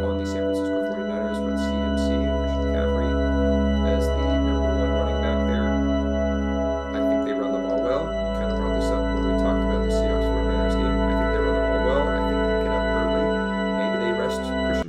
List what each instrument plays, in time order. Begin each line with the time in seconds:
Already playing: sub bass E2, analog synth pad G3 D4 B4 E5, synth texture B4 B5
0.75 sub bass C#2, analog synth pad G#3
1.24 analog synth pad C#4
7.27 sub bass A1, analog synth pad G3, synth texture B4 B5
8.31 analog synth pad A4
13.81 sub bass C2
14.19 analog synth pad C4